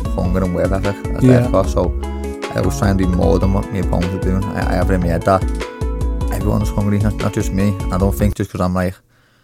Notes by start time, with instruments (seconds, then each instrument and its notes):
0.05 808-style bass F#1, synth keys A3, clean electric guitar C#5, kick, closed hi-hat
0.25 808-style bass F#1, clean electric guitar A4, kick
0.45 clean electric guitar C#4, synth keys F#4, closed hi-hat
0.64 808-style bass F#1, synth keys A4, kick, closed hi-hat
0.75 closed hi-hat
0.84 clean electric guitar A4, synth keys A5, snare, clap, closed hi-hat
1.05 808-style bass F#1, clean electric guitar C#4, synth keys A4, kick, closed hi-hat
1.24 synth keys F#4, clean electric guitar C#5, closed hi-hat
1.44 808-style bass F#1, synth keys C#4, clean electric guitar A4, kick, closed hi-hat
1.54 closed hi-hat
1.64 808-style bass C#2, synth keys G#3, kick, closed hi-hat
1.84 808-style bass C#2, kick
2.03 synth keys E4, clean electric guitar G#4, closed hi-hat
2.24 clean electric guitar C#4, synth keys G#4, closed hi-hat, open hi-hat
2.34 closed hi-hat
2.43 clean electric guitar C#5, synth keys G#5, snare, clap, closed hi-hat
2.63 808-style bass C#3, synth keys G#4, kick, closed hi-hat
2.83 808-style bass C#2, synth keys E4, kick, closed hi-hat
3.03 808-style bass C#2, synth keys C#4, clean electric guitar C#5, kick, closed hi-hat
3.13 cross-stick, closed hi-hat
3.22 808-style bass A1, synth keys B3, clean electric guitar B4, kick, closed hi-hat
3.43 808-style bass A1, clean electric guitar A4, kick
3.62 clean electric guitar B3, synth keys E4, closed hi-hat
3.82 808-style bass A1, synth keys A4, kick, closed hi-hat
3.93 closed hi-hat
4.02 clean electric guitar A4, synth keys B4, snare, clap, closed hi-hat
4.22 808-style bass A1, clean electric guitar B3, synth keys A4, kick, closed hi-hat
4.42 synth keys E4, clean electric guitar B4, closed hi-hat
4.62 808-style bass A1, synth keys C#4, clean electric guitar A4, kick, closed hi-hat
4.72 closed hi-hat
4.82 808-style bass A1, synth keys B3, kick, closed hi-hat
5.02 808-style bass A2, kick
5.21 synth keys E4, clean electric guitar A4, closed hi-hat
5.42 808-style bass A1, clean electric guitar B3, synth keys A4, kick, closed hi-hat
5.48 closed hi-hat
5.55 closed hi-hat
5.61 clean electric guitar B4, synth keys B4, snare, clap, closed hi-hat
5.81 808-style bass A1, synth keys A4, kick, closed hi-hat
6.01 808-style bass A1, synth keys E4, kick, closed hi-hat
6.21 808-style bass A1, synth keys C#4, clean electric guitar B4, kick, closed hi-hat
6.28 cross-stick, closed hi-hat
6.34 closed hi-hat
6.41 808-style bass F#1, clean electric guitar C#5, kick, closed hi-hat
6.61 808-style bass F#1, clean electric guitar A4, kick
6.81 clean electric guitar C#4, closed hi-hat
7.00 808-style bass F#1, kick, closed hi-hat
7.10 closed hi-hat
7.20 clean electric guitar A4, snare, clap, closed hi-hat
7.40 808-style bass F#1, clean electric guitar C#4, kick, closed hi-hat
7.60 clean electric guitar C#5, closed hi-hat
7.80 808-style bass F#1, clean electric guitar A4, kick, closed hi-hat
7.90 closed hi-hat
8.00 808-style bass C#2, kick, closed hi-hat
8.20 808-style bass C#2, kick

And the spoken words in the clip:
hunger and work ethic as Yeah. they've got. So I always try and do more than what my opponents are doing. I, I have it in my head that everyone's hungry, not, not just me. I don't think just because I'm like